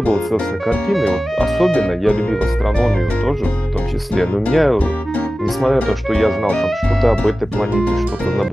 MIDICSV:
0, 0, Header, 1, 5, 480
1, 0, Start_track
1, 0, Tempo, 340136
1, 1009, Time_signature, 4, 2, 24, 8
1, 11971, End_track
2, 0, Start_track
2, 0, Title_t, "Clarinet"
2, 0, Program_c, 0, 71
2, 62, Note_on_c, 0, 68, 87
2, 553, Note_on_c, 0, 70, 84
2, 574, Note_off_c, 0, 68, 0
2, 829, Note_off_c, 0, 70, 0
2, 844, Note_on_c, 0, 73, 84
2, 1278, Note_off_c, 0, 73, 0
2, 1323, Note_on_c, 0, 73, 101
2, 1794, Note_on_c, 0, 75, 104
2, 1815, Note_off_c, 0, 73, 0
2, 2745, Note_off_c, 0, 75, 0
2, 2892, Note_on_c, 0, 67, 78
2, 2936, Note_on_c, 0, 68, 91
2, 2957, Note_off_c, 0, 67, 0
2, 3219, Note_on_c, 0, 70, 91
2, 3240, Note_off_c, 0, 68, 0
2, 3668, Note_on_c, 0, 72, 82
2, 3689, Note_off_c, 0, 70, 0
2, 3861, Note_off_c, 0, 72, 0
2, 3870, Note_on_c, 0, 74, 91
2, 4160, Note_on_c, 0, 72, 85
2, 4181, Note_off_c, 0, 74, 0
2, 4371, Note_on_c, 0, 70, 88
2, 4392, Note_off_c, 0, 72, 0
2, 4651, Note_on_c, 0, 68, 77
2, 4672, Note_off_c, 0, 70, 0
2, 6092, Note_off_c, 0, 68, 0
2, 6841, Note_on_c, 0, 67, 83
2, 7074, Note_off_c, 0, 67, 0
2, 7128, Note_on_c, 0, 63, 85
2, 7540, Note_off_c, 0, 63, 0
2, 7604, Note_on_c, 0, 65, 79
2, 7807, Note_on_c, 0, 67, 86
2, 7828, Note_off_c, 0, 65, 0
2, 8247, Note_off_c, 0, 67, 0
2, 8253, Note_on_c, 0, 70, 85
2, 8372, Note_off_c, 0, 70, 0
2, 8538, Note_on_c, 0, 73, 95
2, 9221, Note_on_c, 0, 75, 105
2, 9242, Note_off_c, 0, 73, 0
2, 9495, Note_on_c, 0, 76, 102
2, 9517, Note_off_c, 0, 75, 0
2, 10435, Note_off_c, 0, 76, 0
2, 10654, Note_on_c, 0, 68, 95
2, 10772, Note_off_c, 0, 68, 0
2, 10896, Note_on_c, 0, 65, 88
2, 11412, Note_on_c, 0, 67, 80
2, 11433, Note_off_c, 0, 65, 0
2, 11565, Note_off_c, 0, 67, 0
2, 11574, Note_on_c, 0, 70, 84
2, 11838, Note_off_c, 0, 70, 0
2, 11869, Note_on_c, 0, 72, 87
2, 11971, Note_off_c, 0, 72, 0
2, 11971, End_track
3, 0, Start_track
3, 0, Title_t, "Steel-string acoustic guitar"
3, 0, Program_c, 1, 25
3, 10624, Note_on_c, 1, 62, 64
3, 10700, Note_off_c, 1, 62, 0
3, 10895, Note_on_c, 1, 56, 81
3, 11388, Note_off_c, 1, 56, 0
3, 11388, Note_on_c, 1, 58, 72
3, 11574, Note_off_c, 1, 58, 0
3, 11593, Note_on_c, 1, 62, 76
3, 11848, Note_off_c, 1, 62, 0
3, 11890, Note_on_c, 1, 63, 67
3, 11971, Note_off_c, 1, 63, 0
3, 11971, End_track
4, 0, Start_track
4, 0, Title_t, "Steel-string acoustic guitar"
4, 0, Program_c, 2, 25
4, 77, Note_on_c, 2, 56, 70
4, 77, Note_on_c, 2, 62, 63
4, 78, Note_on_c, 2, 53, 78
4, 85, Note_on_c, 2, 65, 73
4, 90, Note_on_c, 2, 70, 73
4, 351, Note_off_c, 2, 62, 0
4, 352, Note_off_c, 2, 53, 0
4, 352, Note_off_c, 2, 56, 0
4, 355, Note_off_c, 2, 65, 0
4, 358, Note_off_c, 2, 70, 0
4, 550, Note_on_c, 2, 53, 94
4, 551, Note_on_c, 2, 56, 85
4, 556, Note_on_c, 2, 62, 90
4, 557, Note_on_c, 2, 70, 99
4, 560, Note_on_c, 2, 65, 89
4, 692, Note_off_c, 2, 53, 0
4, 693, Note_off_c, 2, 56, 0
4, 695, Note_off_c, 2, 62, 0
4, 696, Note_off_c, 2, 70, 0
4, 698, Note_off_c, 2, 65, 0
4, 1016, Note_on_c, 2, 58, 77
4, 1017, Note_on_c, 2, 51, 65
4, 1026, Note_on_c, 2, 70, 78
4, 1031, Note_on_c, 2, 67, 71
4, 1033, Note_on_c, 2, 61, 72
4, 1300, Note_off_c, 2, 58, 0
4, 1301, Note_off_c, 2, 51, 0
4, 1306, Note_off_c, 2, 70, 0
4, 1308, Note_off_c, 2, 67, 0
4, 1309, Note_off_c, 2, 61, 0
4, 1503, Note_on_c, 2, 51, 77
4, 1503, Note_on_c, 2, 67, 84
4, 1505, Note_on_c, 2, 58, 92
4, 1510, Note_on_c, 2, 61, 85
4, 1515, Note_on_c, 2, 70, 85
4, 1648, Note_off_c, 2, 67, 0
4, 1649, Note_off_c, 2, 51, 0
4, 1650, Note_off_c, 2, 58, 0
4, 1652, Note_off_c, 2, 61, 0
4, 1654, Note_off_c, 2, 70, 0
4, 1973, Note_on_c, 2, 58, 64
4, 1979, Note_on_c, 2, 51, 71
4, 1987, Note_on_c, 2, 67, 74
4, 1988, Note_on_c, 2, 61, 79
4, 1996, Note_on_c, 2, 70, 69
4, 2259, Note_off_c, 2, 58, 0
4, 2261, Note_off_c, 2, 51, 0
4, 2266, Note_off_c, 2, 61, 0
4, 2266, Note_off_c, 2, 67, 0
4, 2270, Note_off_c, 2, 70, 0
4, 2447, Note_on_c, 2, 51, 78
4, 2450, Note_on_c, 2, 61, 86
4, 2452, Note_on_c, 2, 58, 84
4, 2455, Note_on_c, 2, 67, 86
4, 2464, Note_on_c, 2, 70, 94
4, 2600, Note_off_c, 2, 51, 0
4, 2602, Note_off_c, 2, 61, 0
4, 2603, Note_off_c, 2, 58, 0
4, 2605, Note_off_c, 2, 67, 0
4, 2609, Note_off_c, 2, 70, 0
4, 2942, Note_on_c, 2, 56, 66
4, 2945, Note_on_c, 2, 53, 69
4, 2951, Note_on_c, 2, 62, 67
4, 2954, Note_on_c, 2, 65, 74
4, 2956, Note_on_c, 2, 70, 69
4, 3223, Note_off_c, 2, 56, 0
4, 3224, Note_off_c, 2, 53, 0
4, 3228, Note_off_c, 2, 62, 0
4, 3229, Note_off_c, 2, 65, 0
4, 3230, Note_off_c, 2, 70, 0
4, 3404, Note_on_c, 2, 53, 78
4, 3407, Note_on_c, 2, 56, 84
4, 3416, Note_on_c, 2, 62, 80
4, 3417, Note_on_c, 2, 65, 94
4, 3421, Note_on_c, 2, 70, 83
4, 3558, Note_off_c, 2, 53, 0
4, 3560, Note_off_c, 2, 56, 0
4, 3565, Note_off_c, 2, 62, 0
4, 3565, Note_off_c, 2, 65, 0
4, 3567, Note_off_c, 2, 70, 0
4, 3886, Note_on_c, 2, 53, 72
4, 3897, Note_on_c, 2, 62, 74
4, 3899, Note_on_c, 2, 56, 69
4, 3904, Note_on_c, 2, 65, 71
4, 3908, Note_on_c, 2, 70, 82
4, 4175, Note_off_c, 2, 53, 0
4, 4180, Note_off_c, 2, 62, 0
4, 4182, Note_off_c, 2, 56, 0
4, 4184, Note_off_c, 2, 65, 0
4, 4186, Note_off_c, 2, 70, 0
4, 4375, Note_on_c, 2, 53, 87
4, 4377, Note_on_c, 2, 56, 99
4, 4383, Note_on_c, 2, 62, 90
4, 4387, Note_on_c, 2, 70, 96
4, 4392, Note_on_c, 2, 65, 99
4, 4524, Note_off_c, 2, 53, 0
4, 4525, Note_off_c, 2, 56, 0
4, 4528, Note_off_c, 2, 62, 0
4, 4530, Note_off_c, 2, 70, 0
4, 4532, Note_off_c, 2, 65, 0
4, 4851, Note_on_c, 2, 53, 62
4, 4857, Note_on_c, 2, 63, 66
4, 4864, Note_on_c, 2, 60, 70
4, 4871, Note_on_c, 2, 68, 77
4, 5137, Note_off_c, 2, 53, 0
4, 5140, Note_off_c, 2, 63, 0
4, 5144, Note_off_c, 2, 60, 0
4, 5147, Note_off_c, 2, 68, 0
4, 5326, Note_on_c, 2, 53, 88
4, 5329, Note_on_c, 2, 60, 82
4, 5341, Note_on_c, 2, 68, 81
4, 5342, Note_on_c, 2, 63, 77
4, 5479, Note_off_c, 2, 53, 0
4, 5481, Note_off_c, 2, 60, 0
4, 5487, Note_off_c, 2, 63, 0
4, 5487, Note_off_c, 2, 68, 0
4, 5807, Note_on_c, 2, 56, 65
4, 5814, Note_on_c, 2, 53, 64
4, 5820, Note_on_c, 2, 62, 65
4, 5820, Note_on_c, 2, 70, 65
4, 5822, Note_on_c, 2, 65, 67
4, 6095, Note_off_c, 2, 56, 0
4, 6098, Note_off_c, 2, 53, 0
4, 6101, Note_off_c, 2, 70, 0
4, 6102, Note_off_c, 2, 62, 0
4, 6103, Note_off_c, 2, 65, 0
4, 6285, Note_on_c, 2, 56, 90
4, 6288, Note_on_c, 2, 53, 92
4, 6295, Note_on_c, 2, 62, 82
4, 6301, Note_on_c, 2, 65, 88
4, 6302, Note_on_c, 2, 70, 88
4, 6439, Note_off_c, 2, 56, 0
4, 6440, Note_off_c, 2, 53, 0
4, 6444, Note_off_c, 2, 62, 0
4, 6447, Note_off_c, 2, 65, 0
4, 6447, Note_off_c, 2, 70, 0
4, 6782, Note_on_c, 2, 51, 68
4, 6783, Note_on_c, 2, 61, 68
4, 6784, Note_on_c, 2, 58, 68
4, 6792, Note_on_c, 2, 70, 65
4, 6794, Note_on_c, 2, 67, 78
4, 7062, Note_off_c, 2, 51, 0
4, 7063, Note_off_c, 2, 58, 0
4, 7063, Note_off_c, 2, 61, 0
4, 7068, Note_off_c, 2, 67, 0
4, 7068, Note_off_c, 2, 70, 0
4, 7252, Note_on_c, 2, 51, 83
4, 7257, Note_on_c, 2, 61, 81
4, 7260, Note_on_c, 2, 58, 77
4, 7262, Note_on_c, 2, 67, 84
4, 7274, Note_on_c, 2, 70, 92
4, 7402, Note_off_c, 2, 51, 0
4, 7405, Note_off_c, 2, 61, 0
4, 7406, Note_off_c, 2, 58, 0
4, 7407, Note_off_c, 2, 67, 0
4, 7413, Note_off_c, 2, 70, 0
4, 7730, Note_on_c, 2, 51, 65
4, 7732, Note_on_c, 2, 61, 78
4, 7735, Note_on_c, 2, 67, 67
4, 7739, Note_on_c, 2, 58, 74
4, 7746, Note_on_c, 2, 70, 72
4, 8016, Note_off_c, 2, 51, 0
4, 8017, Note_off_c, 2, 61, 0
4, 8019, Note_off_c, 2, 67, 0
4, 8021, Note_off_c, 2, 58, 0
4, 8024, Note_off_c, 2, 70, 0
4, 8196, Note_on_c, 2, 51, 87
4, 8198, Note_on_c, 2, 58, 90
4, 8202, Note_on_c, 2, 61, 90
4, 8205, Note_on_c, 2, 67, 81
4, 8210, Note_on_c, 2, 70, 102
4, 8354, Note_off_c, 2, 51, 0
4, 8355, Note_off_c, 2, 58, 0
4, 8357, Note_off_c, 2, 61, 0
4, 8358, Note_off_c, 2, 67, 0
4, 8361, Note_off_c, 2, 70, 0
4, 8661, Note_on_c, 2, 52, 62
4, 8671, Note_on_c, 2, 58, 68
4, 8676, Note_on_c, 2, 61, 73
4, 8681, Note_on_c, 2, 67, 73
4, 8962, Note_off_c, 2, 52, 0
4, 8967, Note_off_c, 2, 58, 0
4, 8970, Note_off_c, 2, 61, 0
4, 8972, Note_off_c, 2, 67, 0
4, 9159, Note_on_c, 2, 52, 70
4, 9159, Note_on_c, 2, 58, 87
4, 9172, Note_on_c, 2, 67, 94
4, 9175, Note_on_c, 2, 61, 84
4, 9315, Note_off_c, 2, 58, 0
4, 9316, Note_off_c, 2, 52, 0
4, 9322, Note_off_c, 2, 67, 0
4, 9323, Note_off_c, 2, 61, 0
4, 9647, Note_on_c, 2, 52, 71
4, 9652, Note_on_c, 2, 61, 74
4, 9657, Note_on_c, 2, 58, 71
4, 9666, Note_on_c, 2, 67, 66
4, 9935, Note_off_c, 2, 52, 0
4, 9937, Note_off_c, 2, 61, 0
4, 9940, Note_off_c, 2, 58, 0
4, 9944, Note_off_c, 2, 67, 0
4, 10129, Note_on_c, 2, 61, 89
4, 10130, Note_on_c, 2, 52, 79
4, 10132, Note_on_c, 2, 58, 86
4, 10142, Note_on_c, 2, 67, 94
4, 10280, Note_off_c, 2, 61, 0
4, 10281, Note_off_c, 2, 52, 0
4, 10282, Note_off_c, 2, 58, 0
4, 10287, Note_off_c, 2, 67, 0
4, 10616, Note_on_c, 2, 62, 75
4, 10617, Note_on_c, 2, 53, 67
4, 10620, Note_on_c, 2, 56, 66
4, 10622, Note_on_c, 2, 65, 77
4, 10627, Note_on_c, 2, 70, 82
4, 10899, Note_off_c, 2, 62, 0
4, 10900, Note_off_c, 2, 53, 0
4, 10901, Note_off_c, 2, 56, 0
4, 10902, Note_off_c, 2, 65, 0
4, 10905, Note_off_c, 2, 70, 0
4, 11100, Note_on_c, 2, 53, 74
4, 11102, Note_on_c, 2, 56, 74
4, 11105, Note_on_c, 2, 62, 89
4, 11106, Note_on_c, 2, 70, 95
4, 11112, Note_on_c, 2, 65, 99
4, 11246, Note_off_c, 2, 53, 0
4, 11247, Note_off_c, 2, 56, 0
4, 11249, Note_off_c, 2, 62, 0
4, 11249, Note_off_c, 2, 70, 0
4, 11252, Note_off_c, 2, 65, 0
4, 11559, Note_on_c, 2, 56, 68
4, 11561, Note_on_c, 2, 53, 62
4, 11565, Note_on_c, 2, 62, 70
4, 11571, Note_on_c, 2, 70, 79
4, 11572, Note_on_c, 2, 65, 72
4, 11851, Note_off_c, 2, 56, 0
4, 11852, Note_off_c, 2, 53, 0
4, 11854, Note_off_c, 2, 62, 0
4, 11857, Note_off_c, 2, 65, 0
4, 11857, Note_off_c, 2, 70, 0
4, 11971, End_track
5, 0, Start_track
5, 0, Title_t, "Upright bass"
5, 0, Program_c, 3, 32
5, 44, Note_on_c, 3, 41, 71
5, 814, Note_off_c, 3, 41, 0
5, 1006, Note_on_c, 3, 39, 89
5, 1775, Note_off_c, 3, 39, 0
5, 1954, Note_on_c, 3, 34, 77
5, 2727, Note_off_c, 3, 34, 0
5, 2916, Note_on_c, 3, 34, 90
5, 3305, Note_off_c, 3, 34, 0
5, 3395, Note_on_c, 3, 34, 87
5, 3809, Note_off_c, 3, 34, 0
5, 3869, Note_on_c, 3, 32, 77
5, 4285, Note_off_c, 3, 32, 0
5, 4349, Note_on_c, 3, 31, 78
5, 4765, Note_off_c, 3, 31, 0
5, 4841, Note_on_c, 3, 29, 80
5, 5611, Note_off_c, 3, 29, 0
5, 5794, Note_on_c, 3, 34, 77
5, 6567, Note_off_c, 3, 34, 0
5, 6759, Note_on_c, 3, 39, 80
5, 7530, Note_off_c, 3, 39, 0
5, 7718, Note_on_c, 3, 34, 75
5, 8489, Note_off_c, 3, 34, 0
5, 8671, Note_on_c, 3, 40, 79
5, 9445, Note_off_c, 3, 40, 0
5, 9633, Note_on_c, 3, 31, 82
5, 10047, Note_off_c, 3, 31, 0
5, 10128, Note_on_c, 3, 33, 86
5, 10535, Note_off_c, 3, 33, 0
5, 10606, Note_on_c, 3, 34, 86
5, 11374, Note_off_c, 3, 34, 0
5, 11571, Note_on_c, 3, 29, 80
5, 11971, Note_off_c, 3, 29, 0
5, 11971, End_track
0, 0, End_of_file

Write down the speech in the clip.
было целостной картины. Вот особенно я любил астрономию тоже, в том числе. Но у меня, несмотря на то, что я знал там что-то об этой планете, что-то об